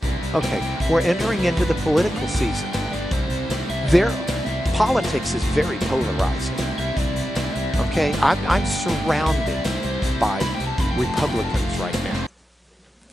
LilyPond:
<<
  \new Staff \with { instrumentName = "Overdriven electric guitar" } { \time 4/4 \key c \major \tempo 4 = 156 r4 g''4 e''8 d''8 c''8 b'8~ | b'8 r4 g''4. g''8 d''8 | c''4 r8 e''8 d''4. e''8~ | e''8 f''8 r2. |
r4. e''8 d''4. e''8~ | e''8 g''8 r4 g''2 | e''8 d''8 c''8 c''4 r8 \tuplet 3/2 { b''8 g''8 a''8 } | \tuplet 3/2 { b''8 g''8 a''8 b''8 g''8 a''8 } f''8 r4. | }
  \new Staff \with { instrumentName = "Distorted electric guitar" } { \time 4/4 \key c \major <c g c' e'>4 <c g c' e'>8 <c g c' e'>8 <c g c' e'>4 <c g c' e'>8 <c g c' e'>8 | <g, d g b d'>4 <g, d g b d'>8 <g, d g b d'>8 <g, d g b d'>4 <g, d g b d'>8 <g, d g b d'>8 | <c g c' e'>4 <c g c' e'>8 <c g c' e'>8 <c g c' e'>4 <c g c' e'>8 <c g c' e'>8 | <f a c' f'>4 <f a c' f'>8 <f a c' f'>8 <f a c' f'>4 <f a c' f'>8 <f a c' f'>8 |
<c g c' e'>4 <c g c' e'>8 <c g c' e'>8 <c g c' e'>4 <c g c' e'>8 <c g c' e'>8 | <g, d g b d'>4 <g, d g b d'>8 <g, d g b d'>8 <g, d g b d'>4 <g, d g b d'>8 <g, d g b d'>8 | <c g c' e'>4 <c g c' e'>8 <c g c' e'>8 <c g c' e'>4 <c g c' e'>8 <c g c' e'>8 | <f a c' f'>4 <f a c' f'>8 <f a c' f'>8 <f a c' f'>4 <f a c' f'>8 <f a c' f'>8 | }
  \new Staff \with { instrumentName = "Fingered electric bass" } { \clef bass \time 4/4 \key c \major c,8 c,8 c,8 c,8 c,4 c,8 c,8 | g,,8 g,,8 g,,8 g,,8 g,,4 g,,8 g,,8 | c,8 c,8 c,8 c,8 c,4 c,8 c,8 | f,,8 f,,8 f,,8 f,,8 f,,4 f,,8 d,8 |
c,8 c,8 c,8 c,8 c,4 c,8 c,8 | g,,8 g,,8 g,,8 g,,8 g,,4 g,,8 d,8 | c,8 c,8 c,8 c,8 c,4 c,8 c,8 | f,,8 f,,8 f,,8 f,,8 f,,4 f,,8 f,,8 | }
  \new DrumStaff \with { instrumentName = "Drums" } \drummode { \time 4/4 <hh bd>8 hh8 <hh sn tamb>8 hh8 <hh bd>8 hh8 <hh sn tamb>8 hh8 | <hh bd>8 hh8 <hh sn tamb>16 sn16 hh8 <hh bd>8 hh8 <hh sn tamb>8 hh8 | <hh bd>8 hh8 <hh sn tamb>8 hh8 <hh bd>8 hh8 <hh sn tamb>8 hh8 | <hh bd>8 hh8 <hh sn tamb>8 hh8 <hh bd>8 hh8 <hh sn tamb>8 hh8 |
<hh bd>8 hh8 <hh sn tamb>8 hh8 <hh bd>8 hh8 <hh sn tamb>8 hh8 | <hh bd>8 hh8 <hh sn tamb>8 hh8 <hh bd>8 hh8 <hh sn tamb>8 hh8 | <hh bd>8 hh8 <hh sn tamb>8 hh8 <hh bd>8 hh8 <hh sn tamb>8 hh8 | <hh bd>8 hh8 <hh sn tamb>16 sn16 hh8 <hh bd>8 hh8 <hh sn tamb>8 sn8 | }
>>